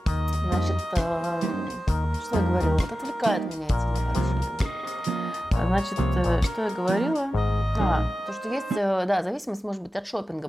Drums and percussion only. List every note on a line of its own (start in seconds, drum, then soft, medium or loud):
0.06 kick loud
0.06 closed hi-hat medium
0.33 closed hi-hat medium
0.52 closed hi-hat medium
0.79 closed hi-hat medium
0.96 kick loud
0.96 cross-stick loud
0.96 closed hi-hat medium
1.24 closed hi-hat soft
1.41 closed hi-hat medium
1.70 closed hi-hat medium
1.88 kick loud
1.88 closed hi-hat medium
2.14 closed hi-hat soft
2.33 closed hi-hat medium
2.60 closed hi-hat soft
2.78 kick loud
2.78 cross-stick loud
2.78 closed hi-hat medium
3.05 closed hi-hat soft
3.24 closed hi-hat medium
3.51 closed hi-hat medium
3.69 kick loud
3.69 closed hi-hat medium
3.96 closed hi-hat medium
4.15 closed hi-hat medium
4.42 closed hi-hat medium
4.59 kick loud
4.59 cross-stick loud
4.59 closed hi-hat medium
4.87 closed hi-hat medium
5.04 closed hi-hat medium
5.34 closed hi-hat medium
5.51 kick loud
5.51 closed hi-hat medium
5.78 closed hi-hat medium
5.96 closed hi-hat medium
6.24 closed hi-hat soft
6.42 kick loud
6.42 cross-stick loud
6.42 closed hi-hat loud
6.69 closed hi-hat soft
6.88 closed hi-hat medium
7.15 closed hi-hat medium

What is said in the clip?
значит, а, что я говорила? Вот отвлекают меня эти нехорошие люди. Значит, э, что я говорила? А, то, что есть, э, да, зависимость может быть от шопинга.